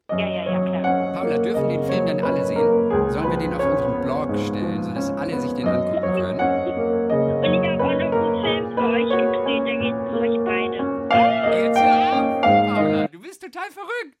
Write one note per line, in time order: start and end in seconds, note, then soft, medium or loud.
0.09 1.53 F#2 soft
0.09 0.48 D#5 medium
0.46 1.08 F#3 soft
0.46 0.85 C#5 soft
0.84 1.43 C#4 soft
0.84 1.55 F#5 medium
1.23 1.77 A#3 soft
1.54 2.11 C#3 soft
1.54 1.89 D#5 soft
1.89 2.46 F#3 soft
1.89 2.24 C#5 soft
2.23 2.80 C#4 soft
2.23 2.58 B4 soft
2.56 2.93 A#3 soft
2.56 2.92 A#4 soft
2.90 4.23 C#2 soft
2.90 3.26 G#4 medium
3.24 3.80 F3 soft
3.24 3.59 B4 medium
3.59 4.15 C#4 soft
3.59 5.68 C#5 medium
3.94 4.49 B3 soft
4.29 4.84 G#2 soft
4.62 5.18 F3 soft
4.96 5.54 C#4 soft
5.32 5.69 B3 soft
5.63 7.06 F#2 soft
5.63 6.04 D#5 medium
6.03 6.64 F#3 soft
6.03 6.42 C#5 soft
6.39 6.98 C#4 soft
6.39 7.11 F#5 medium
6.77 7.33 A#3 soft
7.10 7.67 C#3 soft
7.10 7.46 D#5 medium
7.43 8.00 F#3 soft
7.43 7.79 C#5 medium
7.79 8.35 C#4 soft
7.79 8.14 B4 soft
8.12 8.48 A#3 soft
8.12 8.47 A#4 medium
8.43 9.74 A#2 soft
8.43 8.79 G#4 medium
8.77 9.33 A#3 soft
8.77 9.12 B4 medium
9.10 9.66 F#4 soft
9.10 11.12 C#5 medium
9.46 9.99 C#4 soft
9.80 11.10 A#2 soft
10.13 10.66 A#3 soft
10.46 11.00 F#4 soft
10.79 11.13 C#4 soft
11.11 12.42 A#2 soft
11.11 11.45 F5 medium
11.43 11.99 A#3 soft
11.43 11.78 D#5 medium
11.76 12.32 D#4 soft
11.76 12.44 G5 medium
12.12 12.46 C#4 soft
12.43 13.07 G#2 soft
12.43 12.78 F5 medium
12.76 13.07 D#3 soft
12.76 13.07 D#5 medium